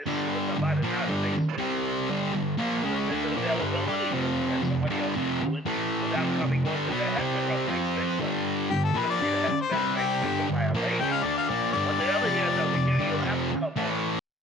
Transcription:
<<
  \new Staff \with { instrumentName = "Harmonica" } { \time 4/4 \key f \lydian \tempo 4 = 118 r1 | r1 | r1 | r1 |
r4 g'16 a'16 b'16 d''4 c''16 b'8 g'8~ | g'8 r4 g''16 f''16 d''16 f''16 d''8 d''4~ | d''2 r2 | }
  \new Staff \with { instrumentName = "Distorted electric guitar" } { \clef bass \time 4/4 \key f \lydian <g, d g>4 <g, d>8 <bes, f bes>8 <g, d g>8 r8 <c g c'>4 | <g, d g>8 <g, d>8 <bes, f bes>8 <cis aes cis'>8 <d a d'>8 <bes, f bes>8 <g, d g>8 <g d' g'>8 | <f, c f>4 <f, c>8 <g, d g>8 <f, c f>8 r8 <a, e a>4 | <f, c f>8 <f, c>8 <g, d g>8 <b, fis b>8 <c g c'>4 <f c' f'>4 |
<g, d g>4 <g, d>8 <bes, f bes>8 <g, d g>8 r8 <c g c'>4 | <g, d g>8 <g, d>8 <bes, f bes>8 <cis aes cis'>8 <d a d'>8 <bes, f bes>8 <g, d g>8 <g d' g'>8 | <f, c f>4 <f, c>8 <g, d g>8 <f, c f>8 r8 <a, e a>4 | }
>>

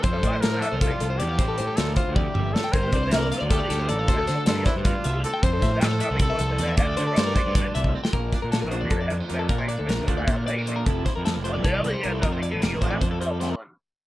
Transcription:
<<
  \new Staff \with { instrumentName = "Clean electric guitar" } { \time 7/8 \key bes \lydian \tempo 4 = 155 c''16 a'16 d''16 c''16 a'16 c''16 e''16 c''16 a'16 d''16 a'16 c''16 d''16 f''16 | c''16 a'16 c''16 a'16 c''16 bes'16 c''8 d''8 e''8 d''16 g''16 | bes'16 g'16 d''16 c''16 a'16 d''16 f''16 d''16 a'16 d''16 a'16 c''16 d''16 f''16 | c''16 a'16 c''16 a'16 c''16 bes'16 c''8 d''8 e''8 d''16 g''16 |
c''16 a'16 e''16 c''16 a'16 c''16 e''16 c''16 a'16 e''16 a'16 c''16 d''16 e''16 | c''16 a'16 c''16 a'16 c''16 bes'16 c''8 d''8 e''8 d''16 g''16 | bes'8 d''16 bes'16 a'16 bes'16 c''16 d''16 a'16 d''8 c''16 bes'16 a'16 | bes'16 c''16 d''16 a'16 bes'8 c''16 d''16 c''16 bes'16 d''16 bes'16 c''16 bes'16 |
a'8 c''16 bes'16 a'16 bes'16 c''16 d''16 a'16 d''8 c''16 bes'16 a'16 | bes'16 c''16 d''16 a'16 bes'8 c''16 d''16 c''16 a'16 c''16 a'16 c''16 bes'16 | }
  \new Staff \with { instrumentName = "Trumpet" } { \time 7/8 \key bes \lydian c''4 bes'8 a'8 f'4 g'8~ | g'4 a'8 f'8 g'4 a'8 | c''4 bes'8 r8 g'4 a'8~ | a'4 a'8 e'8 f'4 a'8 |
c''4 a'4 a'4. | d''2. r8 | r2. r8 | r2. r8 |
r2. r8 | r2. r8 | }
  \new Staff \with { instrumentName = "Clean electric guitar" } { \time 7/8 \key bes \lydian << { r4 g16 a16 d'16 f'16 c'4 a8 | <e g c'>4 g8 c'2 | r4 bes8 f'8 d'4 bes8 | r4 c'8 d'8 d'4 c'8 |
r4 g16 a16 d'16 e'16 c'4 a8 | r4 c'8 d'16 f'16 d'4 c'8 | bes8 d'8 a8 d'8 bes8 g16 a8. | bes8 d'8 a8 d'8 bes8 g16 a8. |
<f g a e'>8 e'8 g8 d'16 e'16 a8 g4 | a8 e'8 g8 d'16 e'16 a8 g4 | } \\ { f,8 f2 f4 | a,8 e4. c8 bes,8 a,8 | g,8 d2 d4 | d,8 d2 d4 |
f,8 f2 f4 | d,8 d2 d4 | bes,4. d4. f,8 | bes,4. d4. f,8 |
f,4. f4. c8 | f,4. f4. c8 | } >> }
  \new Staff \with { instrumentName = "Overdriven electric guitar" } { \clef bass \time 7/8 \key bes \lydian r2. r8 | r2. r8 | r2. r8 | r2. r8 |
r2. r8 | r2. r8 | <bes, f bes d'>8 r4 <bes, f bes d'>8 r4 <bes, f bes d'>8 | <bes, f bes d'>8 r4 <bes, f bes d'>8 r4 <bes, f bes d'>8 |
<c f a c'>8 r4 <c f a c'>8 r4 <c f a c'>8 | <c f a c'>8 r4 <c f a c'>8 r4 <c f a c'>8 | }
  \new Staff \with { instrumentName = "Picked electric bass" } { \clef bass \time 7/8 \key bes \lydian f,8 a,8 a,8 r16 c,8 r16 c,8 e,8 | a,,8 a,16 r16 d,8 r16 d,8 r16 g,,8 r8 | g,,8 c,8 c,8 r16 d,8 r16 d,8 a,,8 | d,8 d16 r16 g,8 r16 g,8 r16 c,8 r8 |
f,8 a,8 a,8 r16 c,8 r16 c,8 e,8 | d,8 d16 r16 g,8 r16 g,8 r16 c,8 r8 | bes,,8 r16 bes,16 bes,16 bes,,8 f,16 f,8 f,16 r16 f,8 | bes,8. d,16 bes,,16 d,8 d,16 bes,4. |
f,,8 r16 f,16 f,16 f,,8 c,16 c,8 c,16 r16 c,8 | f,8. a,,16 f,,16 a,,8 a,,16 f,4. | }
  \new DrumStaff \with { instrumentName = "Drums" } \drummode { \time 7/8 <hh bd>8 <hh bd>8 <hh sn>8 hh8 <hh bd>8 hh8 hh8 | <hh bd>8 hh8 <hh sn>8 <hh bd>8 <bd tommh>8 toml8 sn8 | <hh bd>8 <hh bd>8 <hh sn>8 <hh sn>8 <hh bd sn>8 <hh sn>8 hh8 | <hh bd>8 <hh sn>8 <hh sn>8 <hh bd sn>8 <hh bd>8 hh8 hh8 |
<hh bd>8 <hh bd sn>8 <hh sn>8 hh8 <hh bd>8 hh8 <hh sn>8 | <hh bd>8 hh8 <hh sn>8 <hh bd>8 <hh bd>8 hh16 bd8 sn16 | <hh bd>8 <hh bd sn>8 <hh sn>8 hh8 <hh bd>8 hh8 hh8 | <hh bd>8 hh8 <hh sn>8 <hh bd>8 <hh bd>8 hh8 hh8 |
<hh bd>8 <hh bd sn>8 <hh sn>8 hh8 <hh bd>8 hh8 hh8 | <hh bd>8 hh8 <hh sn>8 <hh bd>8 <hh bd>8 hh8 <hh sn>8 | }
>>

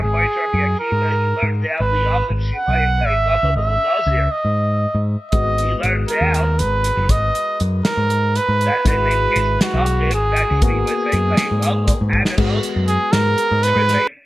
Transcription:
<<
  \new Staff \with { instrumentName = "Trumpet" } { \time 7/8 \key gis \minor \tempo 4 = 119 gis'4. ais'4. r8 | b'4 r8 fis''4 e''4 | e''4. dis''4. r8 | dis''4 r8 ais'4 b'4 |
dis''4 r8 ais'4 b'4 | b'4. fis'4 gis'4 | gis'2. r8 | r4 gis'8 ais'4 b'4 | }
  \new Staff \with { instrumentName = "Grand piano" } { \time 7/8 \key gis \minor r2. r8 | r2. r8 | r2. r8 | <gis b fis'>2.~ <gis b fis'>8~ |
<gis b fis'>2.~ <gis b fis'>8 | <gis e' fis'>2.~ <gis e' fis'>8 | <ais b fis'>2.~ <ais b fis'>8 | <gis b fis'>2.~ <gis b fis'>8 | }
  \new Staff \with { instrumentName = "Picked electric bass" } { \clef bass \time 7/8 \key gis \minor gis,,8 r8 fis,8 r16 gis,4 gis,8 r16 | gis,,4 gis,,8 r16 b,,8. gis,,8. cis,16 | gis,,8 r8 cis,8 r16 gis,4 gis,8 r16 | gis,,4 gis,,8 r16 dis,8. gis,,8. fis,,16 |
gis,,8 r8 fis,8 r16 gis,4 gis,8 r16 | gis,,4 gis,,8 r16 b,,8. gis,,8. cis,16 | gis,,8 r8 fis,8 r16 gis,4 gis,8 r16 | gis,8 r16 fis,8 r16 gis,8 r16 gis,8 gis,8 r16 | }
  \new DrumStaff \with { instrumentName = "Drums" } \drummode { \time 7/8 r4. r4 r4 | r4. r4 r4 | r4. r4 r4 | <hh bd>8 hh8 hh8 hh8 hh8 hh8 hh8 |
<hh bd>8 hh8 hh8 <hh sn>8 hh8 hh8 hh8 | <hh bd>8 hh8 hh8 <hh sn>8 hh8 hh8 hh8 | <hh bd>8 hh8 hh8 <hh sn>8 hh8 <hh bd>8 bd16 sn16 | <cymc bd>8 hh8 hh8 <hh sn>8 hh8 hh8 <hh sn>8 | }
>>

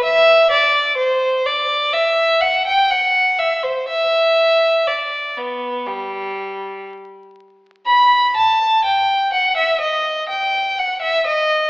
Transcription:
\new Staff \with { instrumentName = "Violin" } { \time 4/4 \key g \major \tempo 4 = 62 e''8 d''8 c''8 d''8 e''8 fis''16 g''16 fis''8 e''16 c''16 | e''4 d''8 b8 g4 r4 | b''8 a''8 g''8 fis''16 e''16 ees''8 g''8 fis''16 e''16 ees''8 | }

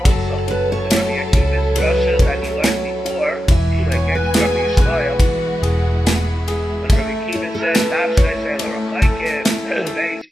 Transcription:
<<
  \new Staff \with { instrumentName = "Violin section" } { \time 4/4 \key e \major \tempo 4 = 70 a''2.~ a''8 r8 | gis''2 fis''2 | r1 | }
  \new Staff \with { instrumentName = "Nylon-string guitar" } { \time 4/4 \key e \major a'8 b'16 cis''8. a'8 b'8 cis''4 r8 | e''8 cis''16 b'8. b'2 r8 | e''8 cis''16 b'8. cis''2 r8 | }
  \new Staff \with { instrumentName = "String section" } { \time 4/4 \key e \major <fis e' a'>1 | <gis e' fis'>1 | <a cis'>1 | }
  \new Staff \with { instrumentName = "Grand piano" } { \time 4/4 \key e \major fis8 cis'8 fis8 cis'8 fis8 cis'8 fis8 cis'8 | e8 b8 gis'8 b8 e8 gis'8 b8 gis'8 | a8 e'8 a'8 e'8 a8 a'8 e'8 a'8 | }
  \new Staff \with { instrumentName = "Fingered electric bass" } { \clef bass \time 4/4 \key e \major fis,,4. cis,2~ cis,8 | e,,4. b,,4 e,,4. | r1 | }
  \new DrumStaff \with { instrumentName = "Drums" } \drummode { \time 4/4 <bd cymr>8 cymr8 <cymr sn>8 <bd cymr>8 cymr8 <bd cymr>16 sn16 <cymr sn>8 cymr8 | <bd cymr>8 cymr8 <cymr sn>8 <bd cymr>8 <bd cymr>8 cymr8 <cymr sn>8 cymr8 | <bd cymr>8 cymr8 <cymr sn>8 <bd cymr>8 cymr8 <bd cymr>16 sn16 <cymr sn>8 cymr8 | }
>>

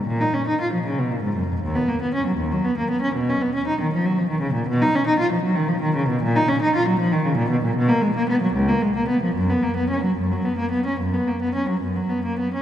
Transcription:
\new Staff \with { instrumentName = "Cello" } { \clef bass \time 12/8 \key fis \major \tempo 4. = 77 ais,16 dis'16 cis'16 dis'16 eis'16 eis16 cis16 b,16 ais,16 gis,16 fis,16 eis,16 dis,16 b16 ais16 b16 cis'16 fis16 dis,16 fis16 b16 ais16 b16 cis'16 | b,16 cis'16 b16 cis'16 dis'16 dis16 eis16 fis16 eis16 dis16 cis16 ais,16 b,16 dis'16 cis'16 dis'16 eis'16 eis16 fis16 dis16 eis16 dis16 cis16 b,16 | ais,16 dis'16 cis'16 dis'16 eis'16 fis16 eis16 dis16 cis16 ais,16 b,16 ais,16 b,16 ais16 gis16 ais16 b16 fis16 cis,16 ais16 gis16 ais16 b16 eis16 | fis,16 b16 ais16 b16 cis'16 fis16 fis,16 fis16 b16 ais16 b16 cis'16 fis,16 b16 ais16 b16 cis'16 fis16 fis,16 fis16 b16 ais16 b16 cis'16 | }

